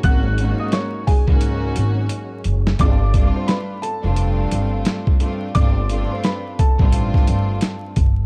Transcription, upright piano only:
0.04 0.56 F#5 medium
0.04 0.56 F#6 loud
0.60 0.72 D#5 medium
0.60 0.72 D#6 medium
0.73 1.04 C#5 medium
0.73 1.04 C#6 medium
1.07 2.76 G#4 medium
1.07 2.76 G#5 medium
2.81 3.33 D5 medium
2.81 3.32 D6 loud
3.35 3.48 C5 medium
3.35 3.48 C6 medium
3.47 3.79 B4 medium
3.47 3.79 B5 medium
3.82 5.51 A4 medium
3.82 5.51 A5 medium
5.55 6.07 D5 medium
5.55 6.07 D6 loud
6.11 6.24 C5 medium
6.11 6.23 C6 medium
6.25 6.56 B4 medium
6.25 6.56 B5 medium
6.59 8.25 A4 medium
6.59 8.25 A5 medium

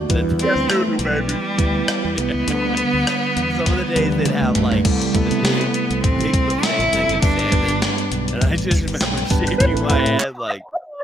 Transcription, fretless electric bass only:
0.10 0.44 E2 loud
0.56 0.66 D2 medium
0.99 1.34 B1 medium
1.59 1.81 D2 medium
2.05 2.15 E2 medium
2.18 2.30 C2 medium
2.34 2.44 C#2 medium
2.48 2.82 D2 loud
2.94 3.04 D2 medium
3.37 3.59 E2 medium
3.96 4.18 D2 medium
4.42 4.52 D2 medium
4.55 4.68 A#1 medium
4.72 4.82 B1 medium
4.85 5.07 C2 loud
5.31 5.41 C3 medium
5.44 5.67 C3 medium
5.90 6.01 C2 medium
6.04 6.26 A1 medium
6.34 6.56 C2 medium
6.79 6.89 A1 medium
6.93 7.05 F1 medium
7.09 7.19 F#1 medium
7.23 7.45 G1 loud
7.52 7.87 G1 medium
8.11 8.34 B1 medium
8.41 8.64 A1 medium
8.71 8.94 G1 medium
9.01 9.23 B1 medium
9.31 9.53 G#1 medium
9.60 9.83 A1 loud
10.06 10.16 A2 medium
10.19 10.24 A2 medium

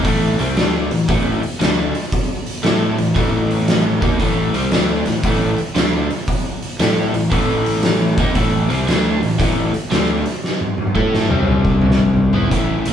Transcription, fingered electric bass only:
0.05 0.36 A1 medium
0.39 0.55 C2 medium
0.56 0.88 D2 medium
0.92 1.08 A1 medium
1.09 1.40 A1 medium
1.44 muted fingered electric bass stroke soft
1.61 1.92 D2 medium
2.64 2.96 A2 medium
2.99 3.15 A1 medium
3.16 3.98 A1 medium
4.02 4.19 D#2 medium
4.20 4.52 A1 medium
4.54 4.70 C2 medium
4.72 5.04 D2 medium
5.06 5.22 A1 medium
5.24 5.56 A1 medium
5.58 muted fingered electric bass stroke soft
5.75 6.07 D2 medium
6.79 7.11 A2 medium
7.14 7.30 A1 medium
7.32 8.14 A1 medium
8.18 8.34 D#2 medium
8.35 8.67 A1 medium
8.71 8.87 C2 medium
8.88 9.20 D2 medium
9.22 9.38 A1 medium
9.39 9.71 A1 medium
9.75 muted fingered electric bass stroke soft
9.92 10.23 D2 medium
10.95 11.27 A2 medium
11.29 12.29 C2 medium
12.33 12.50 E2 medium
12.51 12.73 A1 medium
12.85 12.92 A1 medium

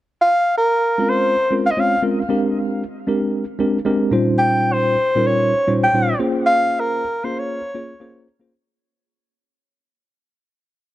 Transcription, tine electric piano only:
0.98 1.34 G#3 medium
0.98 1.35 C4 medium
0.98 1.35 C#4 medium
0.98 1.35 F4 medium
0.98 1.35 A#4 medium
1.50 1.69 G#3 medium
1.50 1.69 C4 medium
1.50 1.69 C#4 medium
1.50 1.69 F4 medium
1.50 1.70 A#4 medium
1.77 1.95 G#3 medium
1.77 1.95 C4 medium
1.77 1.96 C#4 medium
1.77 1.96 F4 medium
1.77 1.95 C#5 medium
2.02 2.21 G#3 medium
2.02 2.21 C4 medium
2.02 2.21 C#4 medium
2.02 2.21 F4 medium
2.02 2.21 A#4 medium
2.29 2.82 G#3 medium
2.29 2.82 C4 medium
2.29 2.83 D4 medium
2.29 2.83 G4 medium
2.29 2.83 A#4 medium
3.07 3.43 G#3 medium
3.07 3.43 C4 medium
3.07 3.43 D4 medium
3.07 3.44 G4 medium
3.07 3.44 A#4 medium
3.59 3.78 G#3 medium
3.59 3.77 C4 medium
3.59 3.78 D4 medium
3.59 3.78 G4 medium
3.59 3.78 A#4 medium
3.85 4.12 G#3 medium
3.85 4.12 C4 medium
3.85 4.12 D4 medium
3.85 4.12 G4 medium
3.85 4.12 A#4 medium
4.11 4.95 A#2 medium
4.11 4.95 G3 medium
4.11 4.95 C#4 medium
4.11 4.95 D#4 medium
4.11 4.96 F4 medium
4.11 4.96 C5 medium
5.15 5.51 A#2 medium
5.15 5.52 G3 medium
5.15 5.52 C#4 medium
5.15 5.52 D#4 medium
5.15 5.52 F4 medium
5.15 5.52 A#4 medium
5.67 5.86 A#2 medium
5.67 5.86 G3 medium
5.67 5.86 C#4 medium
5.67 5.86 D#4 medium
5.67 5.86 F4 medium
5.67 5.86 C5 medium
5.94 6.12 A#2 medium
5.94 6.12 G3 medium
5.94 6.12 C#4 medium
5.94 6.12 D#4 medium
5.94 6.13 F4 medium
5.94 6.13 C5 medium
6.19 7.03 A#3 medium
6.19 7.03 C#4 medium
6.19 7.03 F4 medium
6.19 7.03 G#4 medium
6.19 7.03 C5 medium
7.24 7.59 A#3 medium
7.24 7.59 C#4 medium
7.24 7.60 F4 medium
7.24 7.60 G#4 medium
7.24 7.60 C5 medium
7.74 7.93 A#3 medium
7.74 7.93 C#4 medium
7.74 7.93 F4 medium
7.74 7.94 G#4 medium
7.74 7.93 C#5 medium
8.00 8.27 A#3 medium
8.00 8.27 C#4 medium
8.00 8.27 F4 medium
8.00 8.27 G#4 medium
8.00 8.28 C5 medium
8.40 8.52 A#3 medium
8.40 8.53 C#4 medium
8.40 8.53 F4 medium
8.40 8.53 G#4 medium
8.40 8.53 C5 medium

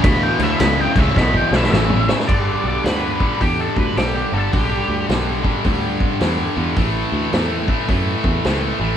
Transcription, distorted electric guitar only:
0.04 0.36 E2 medium
0.04 0.37 B2 medium
0.40 0.58 E2 medium
0.40 0.59 B2 medium
0.60 0.92 E2 medium
0.60 0.93 C#3 medium
0.97 1.15 E2 medium
0.97 1.15 C#3 medium
1.17 1.49 E2 medium
1.17 1.49 B2 medium
1.52 1.71 E2 medium
1.52 1.71 B2 loud
1.73 2.05 E2 medium
1.73 2.05 C#3 medium
2.09 2.27 E2 medium
2.09 2.27 C#3 medium
2.28 2.84 G2 medium
2.28 2.84 D3 medium
2.28 2.86 G3 medium
2.85 3.20 G2 medium
2.85 3.20 D3 medium
2.85 3.21 G3 medium
3.20 3.40 G2 medium
3.20 3.41 D3 medium
3.20 3.41 G3 medium
3.41 3.96 G2 medium
3.41 3.97 D3 medium
3.41 3.98 G3 medium
3.97 4.32 G2 medium
3.97 4.32 D3 medium
3.97 4.33 G3 medium
4.33 4.52 G2 medium
4.33 4.52 D3 medium
4.33 4.53 G3 medium
4.53 5.08 G2 medium
4.53 5.08 D3 medium
4.53 5.09 G3 loud
5.09 5.42 G2 medium
5.09 5.43 D3 medium
5.09 5.44 G3 medium
5.43 5.63 G2 medium
5.43 5.64 D3 medium
5.43 5.64 G3 medium
5.65 6.19 G2 medium
5.65 6.20 D3 medium
5.65 6.21 G3 medium
6.21 6.55 G2 medium
6.21 6.56 D3 medium
6.21 6.56 G3 medium
6.56 6.76 G2 medium
6.56 6.76 D3 medium
6.56 6.77 G3 medium
6.77 7.32 A2 medium
6.77 7.33 E3 medium
6.77 7.34 A3 medium
7.33 7.68 A2 medium
7.33 7.68 E3 medium
7.33 7.69 A3 medium
7.68 7.87 A2 medium
7.68 7.88 E3 medium
7.68 7.89 A3 medium
7.88 8.44 A2 medium
7.88 8.44 E3 medium
7.88 8.45 A3 medium
8.45 8.79 A2 medium
8.45 8.79 E3 medium
8.45 8.80 A3 medium
8.80 8.97 A2 medium
8.80 8.97 E3 medium
8.80 8.97 A3 medium

